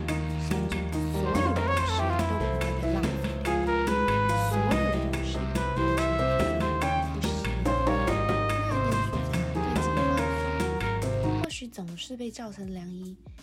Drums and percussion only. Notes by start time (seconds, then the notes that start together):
0.08 high bongo, high conga, high timbale, long guiro, claves, maracas
0.30 high bongo, high conga, maracas
0.51 high bongo, high conga, high timbale, short guiro, maracas
0.72 high bongo, high conga, high timbale, short guiro, claves, maracas
0.93 high bongo, high conga, long guiro, maracas
1.14 high bongo, high conga, maracas
1.35 high bongo, low bongo, high conga, high timbale, short guiro, claves, maracas
1.56 high conga, low timbale, short guiro, maracas
1.77 high bongo, high conga, high timbale, long guiro, claves, maracas
1.98 high bongo, high conga, maracas
2.19 high bongo, high conga, high timbale, short guiro, maracas
2.40 high bongo, high conga, short guiro, maracas
2.61 high bongo, high conga, high timbale, long guiro, claves, maracas
2.82 high bongo, high conga, maracas
3.03 high bongo, low bongo, high conga, high timbale, low timbale, short guiro, maracas
3.24 high conga, high timbale, short guiro, maracas
3.45 high bongo, high conga, high timbale, long guiro, claves, maracas
3.66 high bongo, high conga, maracas
3.87 high bongo, high conga, high timbale, short guiro, maracas
4.08 high bongo, high conga, high timbale, short guiro, claves, maracas
4.29 high bongo, high conga, long guiro, maracas
4.50 high bongo, high conga, maracas
4.71 high bongo, low bongo, high conga, high timbale, low timbale, short guiro, claves, maracas
4.92 high conga, short guiro, maracas
5.13 high bongo, high conga, high timbale, long guiro, claves, maracas
5.34 high bongo, high conga, maracas
5.55 high bongo, high conga, high timbale, short guiro, maracas
5.76 high bongo, high conga, short guiro, maracas
5.97 high bongo, high conga, high timbale, long guiro, claves, maracas
6.18 high bongo, high conga, maracas
6.39 high bongo, low bongo, high conga, high timbale, low timbale, short guiro, maracas
6.60 high conga, high timbale, short guiro, maracas
6.81 high bongo, high conga, high timbale, long guiro, claves, maracas
7.02 high bongo, high conga, maracas
7.23 high bongo, high conga, high timbale, short guiro, maracas
7.45 high conga, high timbale, short guiro, claves, maracas
7.65 high bongo, high conga, high timbale, long guiro, maracas
7.87 high bongo, high conga, high timbale, maracas
8.07 high bongo, high conga, low timbale, short guiro, claves, maracas
8.29 low bongo, high conga, low timbale, short guiro, maracas
8.49 high bongo, high conga, high timbale, long guiro, claves, maracas
8.71 high bongo, high conga, maracas
8.92 high bongo, high conga, high timbale, short guiro, maracas
9.12 high bongo, high conga, short guiro, maracas
9.33 high bongo, high conga, low conga, high timbale, long guiro, claves, maracas
9.55 high bongo, high conga, low conga, maracas
9.75 high bongo, low bongo, high conga, high timbale, low timbale, short guiro, maracas
9.97 high conga, high timbale, short guiro, maracas
10.17 high bongo, high conga, high timbale, long guiro, claves, maracas
10.39 high bongo, high conga, maracas
10.60 high bongo, high conga, high timbale, short guiro, maracas
10.81 high bongo, high conga, high timbale, short guiro, claves, maracas
11.02 high bongo, high conga, long guiro, maracas
11.23 high bongo, high conga, maracas